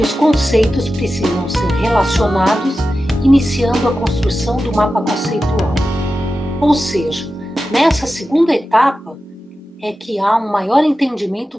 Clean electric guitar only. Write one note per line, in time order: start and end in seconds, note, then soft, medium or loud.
0.02 0.17 C#4 medium
0.02 0.18 G#4 medium
0.02 0.18 A#4 medium
0.32 0.44 C#4 medium
0.32 0.45 G#4 medium
0.32 0.45 A#4 medium
1.23 1.38 D#4 medium
1.23 1.39 F#4 medium
1.23 1.39 A#4 medium
2.46 2.62 D#4 medium
2.46 2.62 F#4 medium
2.46 2.63 A#4 medium
2.78 2.90 D#4 medium
2.78 2.90 F#4 medium
2.78 2.91 A#4 medium
3.74 3.90 D#4 medium
3.74 3.90 F#4 medium
3.74 3.90 A#4 medium
5.07 5.24 D#4 medium
5.07 5.25 F#4 medium
5.07 5.25 A#4 medium
5.42 5.55 D#4 soft
5.42 5.56 F#4 medium
5.42 5.56 A#4 medium
5.76 10.11 D#4 medium
5.76 10.13 F#4 medium
5.81 10.14 A#4 medium